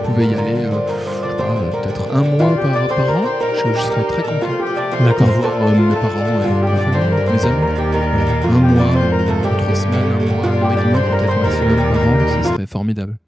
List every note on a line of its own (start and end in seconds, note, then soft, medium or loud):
0.00 2.42 G2 medium
0.00 0.19 A#2 soft
0.00 2.42 D3 medium
0.04 0.20 D3 medium
0.04 0.21 D4 soft
0.04 0.22 G4 soft
0.04 0.21 A4 medium
0.20 0.35 A#2 medium
0.20 0.36 D3 medium
0.20 0.37 D4 medium
0.20 0.38 G4 medium
0.20 0.36 A#4 medium
0.36 0.54 A#2 medium
0.36 0.54 D3 medium
0.36 0.56 D4 medium
0.36 0.56 F4 medium
0.36 0.70 A#4 medium
0.55 0.70 A#2 medium
0.55 0.71 D3 medium
0.55 0.72 D4 medium
0.55 0.73 F4 medium
0.71 0.86 A#2 medium
0.71 0.87 D3 medium
0.71 0.88 D4 medium
0.71 0.88 F4 medium
0.71 0.87 C5 medium
0.87 1.04 A#2 medium
0.87 1.05 D3 medium
0.87 1.06 D4 medium
0.87 1.07 F4 medium
0.87 1.07 A#4 medium
1.05 1.21 A#2 medium
1.05 1.22 D3 medium
1.05 1.23 D4 soft
1.05 1.23 F4 medium
1.05 1.23 C5 medium
1.22 1.37 A#2 medium
1.22 1.38 D3 medium
1.22 1.39 D4 medium
1.22 1.40 F4 medium
1.22 1.39 D5 medium
1.38 1.55 A#2 medium
1.38 1.56 D3 medium
1.38 1.57 D4 medium
1.38 1.57 G4 medium
1.38 1.74 C5 loud
1.56 1.70 A#2 medium
1.56 1.71 D3 medium
1.56 1.72 D4 soft
1.56 1.73 G4 medium
1.71 1.87 A#2 medium
1.71 1.88 D3 medium
1.71 1.89 D4 medium
1.71 1.89 G4 medium
1.71 1.90 A#4 medium
1.88 2.05 A#2 medium
1.88 2.06 D3 medium
1.88 2.07 D4 medium
1.88 2.25 G4 medium
1.88 2.07 G4 medium
2.06 2.21 A#2 soft
2.06 2.23 D3 medium
2.06 2.24 D4 soft
2.06 2.24 G4 medium
2.23 2.38 A#2 medium
2.23 2.39 D3 medium
2.23 2.39 D4 medium
2.23 2.40 G4 medium
2.39 2.48 A#2 medium
2.39 2.49 D3 medium
2.39 2.49 D4 medium
2.39 2.56 F4 loud
2.39 2.58 F4 medium
2.39 2.47 G4 medium
2.48 2.66 D3 soft
2.48 2.65 D4 soft
2.48 2.63 G4 soft
2.57 2.74 G4 medium
2.57 2.75 G4 medium
2.64 2.73 D3 soft
2.64 2.74 D4 medium
2.64 2.73 G4 medium
2.73 2.87 A#2 medium
2.73 2.88 D3 medium
2.73 2.89 D4 medium
2.73 2.90 G4 medium
2.73 2.90 D5 medium
2.73 2.91 D5 loud
2.89 2.98 A#2 medium
2.89 2.99 D3 medium
2.89 2.98 D4 medium
2.89 2.97 G4 medium
2.89 3.08 C5 medium
2.89 3.07 C5 loud
2.98 3.17 D3 soft
2.98 3.16 D4 medium
2.98 3.14 G4 medium
3.08 3.25 A#4 medium
3.08 3.24 A#4 medium
3.15 3.22 D3 soft
3.15 3.24 D4 soft
3.15 3.24 G4 medium
3.22 3.39 A#2 medium
3.22 3.40 D3 medium
3.22 3.41 D4 medium
3.22 3.41 G4 medium
3.22 3.39 C5 medium
3.22 3.40 C5 medium
3.40 3.49 A#2 medium
3.40 3.50 G3 medium
3.40 3.49 D#4 medium
3.40 3.47 G4 medium
3.40 3.56 A#4 loud
3.40 3.58 A#4 medium
3.48 3.67 G3 soft
3.48 3.65 D#4 soft
3.48 3.64 G4 medium
3.58 3.75 A#4 loud
3.58 3.76 A#4 medium
3.65 3.73 G3 soft
3.65 3.75 D#4 medium
3.65 3.74 G4 medium
3.74 3.89 A#2 medium
3.74 3.90 G3 medium
3.74 3.91 D#4 medium
3.74 3.90 G4 loud
3.74 3.92 G4 medium
3.74 3.91 G4 medium
3.90 4.00 A#2 medium
3.90 4.00 G3 medium
3.90 4.00 D#4 medium
3.90 3.98 G4 medium
3.90 4.37 A#4 medium
3.90 4.05 A#4 medium
3.99 4.18 G3 soft
3.99 4.17 D#4 soft
3.99 4.15 G4 medium
4.06 4.10 C5 medium
4.10 4.22 A#4 medium
4.16 4.25 G3 soft
4.16 4.25 D#4 soft
4.16 4.25 G4 soft
4.22 4.41 A#2 medium
4.22 4.42 G3 medium
4.22 4.25 A4 medium
4.22 4.42 A#4 medium
4.27 4.42 D#4 medium
4.27 4.43 G4 medium
4.41 4.50 C3 medium
4.41 4.50 F3 medium
4.41 4.50 A3 medium
4.41 4.60 F4 loud
4.41 4.60 F4 medium
4.41 4.48 F4 medium
4.49 4.68 F3 soft
4.49 4.67 A3 soft
4.49 4.65 F4 medium
4.60 4.76 G4 medium
4.60 4.94 G4 medium
4.67 4.75 F3 soft
4.67 4.76 A3 soft
4.67 4.75 F4 medium
4.75 4.90 C3 medium
4.75 4.90 F3 medium
4.75 4.92 A3 medium
4.75 4.92 F4 medium
4.75 4.91 D5 loud
4.91 5.00 C3 medium
4.91 5.00 F3 medium
4.91 5.01 A3 medium
4.91 5.00 F4 medium
4.91 5.10 C5 loud
4.91 5.10 C5 medium
5.01 5.19 F3 soft
5.01 5.18 A3 medium
5.01 5.16 F4 medium
5.09 5.40 A#4 medium
5.09 5.27 A#4 loud
5.18 5.25 F3 soft
5.18 5.27 A3 medium
5.18 5.26 F4 medium
5.26 5.41 C3 medium
5.26 5.42 F3 medium
5.26 5.43 A3 medium
5.26 5.43 F4 medium
5.26 5.43 C5 loud
5.42 5.51 A2 medium
5.42 5.51 D3 medium
5.42 5.51 D4 medium
5.42 5.49 F4 medium
5.42 5.58 A4 medium
5.42 5.60 A4 loud
5.50 5.69 D3 soft
5.50 5.68 D4 soft
5.50 5.65 F4 medium
5.60 5.77 A4 medium
5.60 5.76 A4 medium
5.67 5.75 D3 soft
5.67 5.75 D4 soft
5.67 5.75 F4 medium
5.74 5.90 A2 medium
5.74 5.91 D3 medium
5.74 5.91 D4 medium
5.74 5.93 F4 medium
5.74 5.92 F4 medium
5.79 5.93 F4 medium
5.91 6.00 A2 medium
5.91 6.01 D3 medium
5.91 6.01 D4 medium
5.91 5.99 F4 medium
5.91 6.44 A4 medium
5.96 6.41 A4 medium
6.00 6.19 D3 soft
6.00 6.18 D4 soft
6.00 6.16 F4 soft
6.18 6.25 D3 soft
6.18 6.26 D4 soft
6.18 6.26 F4 medium
6.25 6.41 A2 medium
6.25 6.41 D3 medium
6.25 6.42 D4 medium
6.25 6.44 F4 medium
6.42 7.44 G2 loud
6.42 6.51 A#2 medium
6.42 6.51 D3 medium
6.42 6.50 D4 medium
6.42 6.61 F4 medium
6.42 6.60 F4 medium
6.42 6.49 G4 medium
6.51 6.69 D3 soft
6.51 6.67 D4 soft
6.51 6.66 G4 soft
6.61 6.77 G4 medium
6.61 6.78 G4 medium
6.67 6.76 D3 soft
6.67 6.76 D4 medium
6.67 6.76 G4 medium
6.76 6.91 A#2 medium
6.76 6.92 D3 medium
6.76 6.93 D4 medium
6.76 6.93 G4 medium
6.76 6.94 D5 medium
6.76 6.93 D5 medium
6.92 7.01 A#2 medium
6.92 7.02 D3 medium
6.92 7.01 D4 medium
6.92 7.00 G4 medium
6.92 7.11 C5 medium
6.92 7.12 C5 medium
7.01 7.19 D3 soft
7.01 7.18 D4 soft
7.01 7.16 G4 medium
7.11 7.26 A#4 medium
7.17 7.26 D3 soft
7.17 7.27 D4 soft
7.17 7.26 G4 medium
7.26 7.41 A#2 medium
7.26 7.43 D3 medium
7.26 7.44 D4 medium
7.26 7.43 G4 medium
7.26 7.44 C5 medium
7.26 7.42 C5 medium
7.42 8.44 D#2 loud
7.42 7.51 A#2 medium
7.42 7.52 G3 medium
7.42 7.51 D#4 medium
7.42 7.49 G4 medium
7.42 7.59 A#4 medium
7.42 7.61 A#4 loud
7.50 7.69 G3 soft
7.50 7.68 D#4 medium
7.50 7.66 G4 medium
7.61 7.78 A#4 medium
7.61 7.78 A#4 loud
7.67 7.75 G3 soft
7.67 7.76 D#4 soft
7.67 7.76 G4 medium
7.75 7.91 A#2 medium
7.75 7.92 G3 medium
7.75 7.93 D#4 medium
7.75 7.94 G4 medium
7.92 8.02 A#2 medium
7.92 8.02 G3 medium
7.92 8.01 D#4 medium
7.92 8.00 G4 medium
7.92 8.41 A#4 medium
7.92 8.46 A#4 medium
8.01 8.20 G3 soft
8.01 8.19 D#4 soft
8.01 8.17 G4 soft
8.18 8.27 G3 soft
8.18 8.28 D#4 medium
8.18 8.27 G4 medium
8.27 8.41 A#2 medium
8.27 8.42 G3 medium
8.27 8.43 D#4 medium
8.27 8.44 G4 medium
8.42 9.45 F2 loud
8.42 8.51 C3 medium
8.42 8.52 F3 medium
8.42 8.52 A3 medium
8.42 8.50 F4 medium
8.42 8.62 F4 loud
8.42 8.62 F4 medium
8.51 8.70 F3 soft
8.51 8.69 A3 soft
8.51 8.67 F4 medium
8.62 8.78 G4 medium
8.68 8.76 F3 soft
8.68 8.77 A3 soft
8.68 8.77 F4 medium
8.76 8.90 C3 medium
8.76 8.91 F3 medium
8.76 8.92 A3 medium
8.76 8.92 F4 medium
8.76 8.95 D5 medium
8.76 8.94 D5 medium
8.91 9.01 C3 medium
8.91 9.02 F3 medium
8.91 9.01 A3 medium
8.91 8.99 F4 medium
8.91 9.11 C5 medium
9.01 9.20 F3 soft
9.01 9.19 A3 medium
9.01 9.18 F4 medium
9.12 9.27 A#4 medium
9.12 9.28 A#4 medium
9.19 9.27 F3 soft
9.19 9.28 A3 soft
9.19 9.27 F4 medium
9.26 9.43 C3 medium
9.26 9.43 F3 medium
9.26 9.43 A3 medium
9.26 9.45 F4 medium
9.26 9.43 A4 medium
9.43 10.42 G2 loud
9.43 9.52 A#2 medium
9.43 9.53 D3 medium
9.43 9.51 A3 medium
9.43 10.07 G4 medium
9.43 10.08 G4 medium
9.43 9.50 G4 medium
9.51 9.70 D3 soft
9.51 9.69 A3 soft
9.51 9.67 G4 medium
9.68 9.76 D3 soft
9.68 9.77 A3 soft
9.68 9.77 G4 medium
9.76 9.91 A#2 medium
9.76 9.92 D3 medium
9.76 9.93 A3 medium
9.76 9.94 G4 medium
9.92 10.02 A#2 medium
9.92 10.03 D3 medium
9.92 10.02 A3 medium
9.92 10.00 G4 medium
10.01 10.21 D3 soft
10.01 10.20 A3 medium
10.01 10.19 G4 medium
10.20 10.27 D3 medium
10.20 10.28 A3 medium
10.20 10.28 G4 medium
10.27 10.42 A#2 medium
10.27 10.43 D3 medium
10.27 10.44 A3 medium
10.27 10.45 G4 medium
10.43 11.46 G2 loud
10.43 10.53 A#2 medium
10.43 10.53 D3 medium
10.43 10.52 D4 medium
10.43 10.62 F4 loud
10.43 10.63 F4 medium
10.43 10.51 G4 medium
10.52 10.71 D3 soft
10.52 10.70 D4 soft
10.52 10.68 G4 soft
10.61 10.78 G4 loud
10.61 10.93 G4 medium
10.70 10.77 D3 soft
10.70 10.78 D4 soft
10.70 10.78 G4 medium
10.77 10.93 A#2 medium
10.77 10.94 D3 medium
10.77 10.94 D4 medium
10.77 10.95 G4 medium
10.77 10.93 D5 medium
10.94 11.03 A#2 medium
10.94 11.04 D3 medium
10.94 11.04 D4 medium
10.94 11.02 G4 medium
10.94 11.11 C5 loud
10.94 11.13 C5 medium
11.03 11.22 D3 soft
11.03 11.20 D4 medium
11.03 11.19 G4 soft
11.12 11.29 A#4 loud
11.12 11.29 A#4 medium
11.20 11.28 D3 medium
11.20 11.28 D4 soft
11.20 11.28 G4 medium
11.27 11.43 A#2 medium
11.27 11.45 D3 medium
11.27 11.45 D4 medium
11.27 11.45 G4 medium
11.27 11.44 C5 loud
11.27 11.45 C5 medium
11.44 12.47 D#2 loud
11.44 11.53 A#2 medium
11.44 11.54 G3 medium
11.44 11.53 D#4 medium
11.44 11.51 G4 medium
11.44 11.61 A#4 loud
11.44 11.93 A#4 medium
11.53 11.71 G3 soft
11.53 11.70 D#4 soft
11.53 11.68 G4 medium
11.62 11.79 A#4 loud
11.70 11.77 G3 soft
11.70 11.78 D#4 soft
11.70 11.78 G4 medium
11.77 11.93 A#2 medium
11.77 11.93 G3 medium
11.77 11.94 D#4 medium
11.77 11.95 G4 medium
11.94 12.03 A#2 medium
11.94 12.04 G3 medium
11.94 12.03 D#4 medium
11.94 12.02 G4 medium
11.94 12.47 A#4 medium
12.03 12.22 G3 soft
12.03 12.20 D#4 soft
12.03 12.18 G4 medium
12.20 12.28 G3 soft
12.20 12.29 D#4 soft
12.20 12.28 G4 medium
12.28 12.44 A#2 medium
12.28 12.45 G3 medium
12.28 12.46 D#4 medium
12.28 12.46 G4 medium
12.44 12.57 F2 loud
12.44 12.54 C3 medium
12.44 12.54 F3 medium
12.44 12.53 A3 medium
12.44 12.57 F4 loud
12.44 12.57 F4 medium
12.44 12.51 F4 medium
12.53 12.57 F4 medium